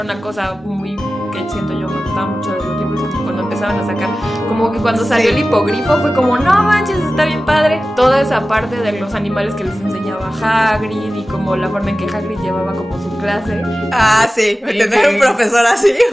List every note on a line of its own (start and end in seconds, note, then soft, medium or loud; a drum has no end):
0.00 0.31 G#2 medium
0.00 0.76 G#3 medium
0.00 0.67 C4 medium
0.00 0.76 C4 medium
0.00 0.44 G#4 medium
0.00 0.40 G#5 medium
0.08 0.14 C4 soft
0.08 0.14 D#4 soft
0.08 0.14 G#4 soft
0.27 0.33 C4 soft
0.27 0.33 D#4 soft
0.27 0.33 G#4 soft
0.44 0.89 D#2 medium
0.44 concert bass drum medium
0.44 snare medium
0.63 0.69 C4 soft
0.63 0.69 D#4 soft
0.63 0.69 G#4 soft
0.79 0.97 G#3 medium
0.79 0.88 C4 soft
0.79 0.87 D#4 soft
0.79 0.96 G#4 medium
0.79 0.87 G#4 soft
0.79 0.97 G#5 medium
0.79 0.86 G#5 medium
0.97 1.44 G#2 medium
0.97 3.11 G#3 medium
0.97 1.31 C4 medium
0.97 3.10 D#4 medium
0.97 1.34 C5 medium
0.97 1.35 C6 medium
0.97 1.32 C6 loud
0.97 concert bass drum medium
0.97 snare medium
0.97 crash medium
1.18 1.24 C4 medium
1.18 1.24 D#4 medium
1.18 1.24 G#4 medium
1.34 1.42 C4 medium
1.34 1.42 D#4 medium
1.34 1.51 F4 medium
1.34 1.42 G#4 medium
1.34 1.51 F5 loud
1.34 1.53 F6 medium
1.34 1.51 F6 medium
1.34 snare soft
1.52 1.97 D#2 medium
1.52 1.87 D#4 medium
1.52 1.89 D#5 medium
1.52 1.86 D#6 medium
1.52 1.87 D#6 medium
1.52 concert bass drum medium
1.52 snare medium
1.70 1.77 C4 medium
1.70 1.77 D#4 medium
1.70 1.77 G#4 medium
1.87 1.95 C4 medium
1.87 1.97 C#4 medium
1.87 1.95 D#4 medium
1.87 1.96 G#4 medium
1.87 2.05 C#5 loud
1.87 2.05 C#6 medium
1.87 snare medium
2.05 2.52 G#2 medium
2.05 2.41 C4 medium
2.05 2.40 C5 medium
2.05 2.43 C6 medium
2.05 2.40 C6 medium
2.05 concert bass drum medium
2.05 snare medium
2.25 2.32 C4 medium
2.25 2.32 D#4 medium
2.25 2.32 G#4 medium
2.42 2.49 C4 medium
2.42 2.52 C#4 medium
2.42 2.49 D#4 medium
2.42 2.49 G#4 medium
2.42 2.59 C#5 loud
2.42 2.59 C#6 medium
2.60 3.06 D#2 medium
2.60 2.95 D#4 medium
2.60 2.96 D#5 loud
2.60 2.94 D#6 loud
2.60 concert bass drum medium
2.60 snare medium
2.80 2.86 C4 medium
2.80 2.86 D#4 medium
2.80 2.86 G#4 medium
2.96 3.03 C4 medium
2.96 3.06 C#4 medium
2.96 3.03 D#4 medium
2.96 3.03 G#4 medium
2.96 3.15 C#5 loud
2.96 3.03 C#6 medium
2.96 3.14 C#6 loud
2.96 snare medium
3.14 3.60 G#2 medium
3.14 5.28 A#3 medium
3.14 3.43 C4 loud
3.14 5.31 D4 medium
3.14 3.42 C5 loud
3.14 3.20 C6 loud
3.14 3.40 C6 medium
3.14 concert bass drum medium
3.14 snare medium
3.33 3.39 A#3 medium
3.33 3.39 D4 medium
3.33 3.39 A#4 medium
3.41 3.51 A#3 medium
3.41 3.50 A#4 medium
3.41 3.50 A#5 medium
3.41 3.51 A#5 medium
3.50 3.59 G#3 medium
3.50 3.58 A#3 medium
3.50 3.58 D4 medium
3.50 3.68 G#4 loud
3.50 3.58 A#4 medium
3.50 3.67 G#5 medium
3.50 3.68 G#5 medium
3.50 snare medium
3.68 4.14 G#2 loud
3.68 3.94 A#3 medium
3.68 3.81 A#4 loud
3.68 3.94 A#5 loud
3.68 3.94 A#5 medium
3.68 concert bass drum medium
3.68 snare medium
3.87 3.94 A#3 medium
3.87 3.94 D4 medium
3.87 3.94 A#4 medium
3.95 4.04 C4 medium
3.95 4.00 C5 loud
3.95 3.99 C6 medium
3.95 4.05 C6 medium
4.04 4.13 A#3 medium
4.04 4.12 A#3 medium
4.04 4.12 D4 medium
4.04 4.12 A#4 loud
4.04 4.12 A#4 medium
4.04 4.22 A#5 loud
4.04 4.22 A#5 medium
4.04 snare medium
4.20 4.69 G#2 medium
4.20 4.91 G#3 loud
4.20 4.90 G#4 loud
4.20 4.91 G#5 medium
4.20 4.92 G#5 loud
4.20 concert bass drum medium
4.20 snare medium
4.41 4.48 A#3 medium
4.41 4.48 D4 medium
4.41 4.48 A#4 medium
4.61 4.67 A#3 medium
4.61 4.67 D4 medium
4.61 4.67 A#4 medium
4.77 5.22 G#2 medium
4.77 concert bass drum medium
4.77 snare medium
4.97 5.03 A#3 medium
4.97 5.03 D4 medium
4.97 5.03 A#4 medium
5.12 5.30 A#3 medium
5.12 5.20 A#3 medium
5.12 5.20 D4 medium
5.12 5.30 A#4 loud
5.12 5.20 A#4 medium
5.12 5.30 A#5 medium
5.12 5.30 A#5 loud
5.12 snare medium
5.31 5.76 G2 medium
5.31 6.37 A#3 medium
5.31 5.68 D#4 loud
5.31 6.37 D#4 medium
5.31 5.65 D#5 loud
5.31 5.65 D#6 loud
5.31 concert bass drum medium
5.31 snare medium
5.31 crash soft
5.50 5.57 A#3 medium
5.50 5.57 D#4 medium
5.50 5.57 A#4 medium
5.67 5.74 A#3 medium
5.67 5.74 D#4 medium
5.67 5.86 G4 loud
5.67 5.74 A#4 medium
5.67 5.84 G5 loud
5.67 5.73 G6 loud
5.67 5.84 G6 loud
5.67 snare soft
5.85 6.31 G2 loud
5.85 6.21 F4 loud
5.85 6.19 F5 loud
5.85 6.19 F6 loud
5.85 concert bass drum medium
5.85 snare medium
6.03 6.09 A#3 medium
6.03 6.09 D#4 medium
6.03 6.09 A#4 medium
6.21 6.28 A#3 medium
6.21 6.28 D#4 medium
6.21 6.38 D#4 medium
6.21 6.28 A#4 medium
6.21 6.40 D#5 loud
6.21 6.39 D#6 medium
6.21 6.40 D#6 medium
6.21 snare medium
6.39 6.85 F2 medium
6.39 6.94 G#3 medium
6.39 6.47 C#4 loud
6.39 6.94 F4 medium
6.39 6.47 C#5 loud
6.39 6.57 C#6 loud
6.39 concert bass drum medium
6.39 snare medium
6.56 6.65 F3 medium
6.56 6.92 C4 medium
6.56 6.64 F4 medium
6.56 6.64 G#4 medium
6.56 6.90 C5 loud
6.56 6.94 C6 medium
6.56 6.92 C6 medium
6.75 6.82 F3 medium
6.75 6.82 F4 medium
6.75 6.82 G#4 medium
6.93 7.39 D#2 medium
6.93 7.48 G3 medium
6.93 7.02 C#4 loud
6.93 7.48 D#4 medium
6.93 7.10 C#5 medium
6.93 7.11 C#6 loud
6.93 7.11 C#6 medium
6.93 concert bass drum medium
6.93 snare medium
7.11 7.19 A#3 medium
7.11 7.29 C4 medium
7.11 7.18 G4 medium
7.11 7.18 A#4 medium
7.11 7.19 C5 loud
7.11 7.18 C6 medium
7.11 7.29 C6 medium
7.28 7.50 A#3 medium
7.28 7.36 A#3 medium
7.28 7.37 G4 medium
7.28 7.37 A#4 medium
7.28 7.36 A#4 medium
7.28 7.35 A#5 medium
7.28 7.47 A#5 medium
7.28 snare medium
7.46 7.94 G#2 medium
7.46 9.42 G#3 medium
7.46 9.11 G#3 medium
7.46 9.42 C4 medium
7.46 9.06 G#4 medium
7.46 8.85 G#5 medium
7.46 9.07 G#5 medium
7.46 concert bass drum medium
7.46 snare medium
7.66 7.73 G#3 medium
7.66 7.73 G#4 medium
7.66 7.72 C5 medium
7.83 7.91 G#3 medium
7.83 7.90 G#4 medium
7.83 7.90 C5 medium
7.83 snare soft
8.02 8.48 D#2 medium
8.02 concert bass drum medium
8.02 snare medium
8.20 8.27 G#3 medium
8.20 8.27 G#4 medium
8.20 8.27 C5 medium
8.38 8.46 G#3 medium
8.38 8.46 G#4 medium
8.38 8.46 C5 medium
8.38 snare soft
8.56 9.02 G#2 medium
8.56 concert bass drum medium
8.56 snare medium
8.76 8.82 G#3 medium
8.76 8.82 G#4 medium
8.76 8.82 C5 medium
8.94 9.00 G#3 medium
8.94 9.00 G#4 medium
8.94 9.00 C5 medium
9.09 9.56 D#2 medium
9.09 9.18 F5 medium
9.09 9.17 F6 medium
9.09 concert bass drum medium
9.09 snare medium
9.27 9.36 G#3 medium
9.27 9.36 G#4 medium
9.27 9.36 C5 medium
9.27 9.62 D#5 medium
9.27 9.63 D#6 medium
9.48 9.55 G#3 medium
9.48 9.55 G#4 medium
9.48 9.55 C5 medium
9.64 10.11 G#2 medium
9.64 11.79 G#3 medium
9.64 11.79 C4 medium
9.64 9.72 F5 medium
9.64 9.73 F6 medium
9.64 concert bass drum medium
9.64 snare medium
9.64 crash medium
9.83 9.91 C4 medium
9.83 9.91 D#4 medium
9.83 9.91 G#4 medium
9.83 10.17 D#5 loud
9.83 10.18 D#6 medium
10.02 10.09 C4 medium
10.02 10.09 D#4 medium
10.02 10.09 G#4 medium
10.02 snare soft
10.18 10.65 D#2 medium
10.18 10.27 C5 medium
10.18 10.37 C6 medium
10.18 concert bass drum medium
10.18 snare medium
10.37 10.45 C4 medium
10.37 10.45 D#4 medium
10.37 10.46 G#4 medium
10.37 10.45 D#5 loud
10.37 10.44 D#6 medium
10.56 10.63 C4 medium
10.56 10.63 D#4 medium
10.56 10.63 G#4 medium
10.56 10.64 A#4 medium
10.56 10.73 A#5 medium
10.56 snare soft
10.73 11.19 G#2 medium
10.73 10.81 C5 medium
10.73 10.90 C6 medium
10.73 concert bass drum medium
10.73 snare medium
10.91 10.99 C4 medium
10.91 10.99 D#4 medium
10.91 10.99 G#4 medium
10.91 11.09 C#5 medium
10.91 11.08 C#6 medium
11.10 11.17 C4 medium
11.10 11.17 D#4 medium
11.10 11.17 G#4 medium
11.10 11.18 D#5 medium
11.10 11.16 D#6 medium
11.27 11.69 D#2 medium
11.27 11.45 C5 medium
11.27 11.35 C6 medium
11.27 concert bass drum medium
11.27 snare medium
11.46 11.54 C4 medium
11.46 11.53 D#4 medium
11.46 11.53 G#4 medium
11.46 11.80 C5 medium
11.46 11.80 C6 medium
11.46 snare soft
11.64 11.71 C4 medium
11.64 11.71 D#4 medium
11.64 11.71 G#4 medium
11.64 snare medium
11.81 12.28 F2 medium
11.81 13.95 G#3 medium
11.81 13.98 C#4 medium
11.81 12.36 C#5 loud
11.81 12.33 C#6 medium
11.81 concert bass drum medium
11.81 snare medium
12.00 12.06 C#4 medium
12.00 12.06 F4 medium
12.00 12.06 G#4 medium
12.18 12.24 C#4 medium
12.18 12.25 F4 medium
12.18 12.25 G#4 medium
12.18 snare medium
12.35 12.82 F2 medium
12.35 12.90 A#4 loud
12.35 12.65 A#5 loud
12.35 concert bass drum medium
12.35 snare medium
12.54 12.61 C#4 medium
12.54 12.61 F4 medium
12.54 12.61 G#4 medium
12.73 12.79 C#4 medium
12.73 12.79 F4 medium
12.73 12.79 G#4 medium
12.73 snare soft
12.90 13.36 F2 medium
12.90 13.45 G#4 medium
12.90 13.46 G#5 medium
12.90 concert bass drum medium
12.90 snare medium
13.10 13.16 C#4 medium
13.10 13.16 F4 medium
13.10 13.16 G#4 medium
13.27 13.34 C#4 medium
13.27 13.34 F4 medium
13.27 13.34 G#4 medium
13.44 13.90 F2 loud
13.44 13.63 G#5 loud
13.44 13.62 G#6 loud
13.44 concert bass drum medium
13.44 snare medium
13.62 13.70 C#4 medium
13.62 13.70 F4 medium
13.62 13.70 G#4 medium
13.62 13.99 F5 loud
13.62 13.97 F6 loud
13.62 snare medium
13.81 13.88 C#4 medium
13.81 13.88 F4 medium
13.81 13.88 G#4 medium
13.81 snare medium
13.98 14.26 C#2 loud
13.98 14.26 G#3 medium
13.98 14.26 C#4 medium
13.98 14.07 G5 loud
13.98 14.16 G6 loud
13.98 concert bass drum medium
13.98 snare medium
13.98 crash soft
14.17 14.25 C#4 medium
14.17 14.25 F4 medium
14.17 14.24 G#4 medium
14.17 14.26 F5 loud
14.17 14.26 F6 loud